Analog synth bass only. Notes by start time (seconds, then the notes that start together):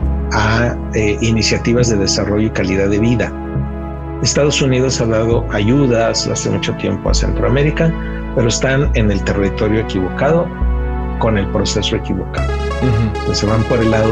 0.02 C#2
1.79 C#2
3.55 C#2
5.32 A1
7.08 A1
8.85 B1
10.61 B1
12.38 C#2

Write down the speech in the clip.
a eh, iniciativas de desarrollo y calidad de vida. Estados Unidos ha dado ayudas hace mucho tiempo a Centroamérica, pero están en el territorio equivocado con el proceso equivocado. se van por el lado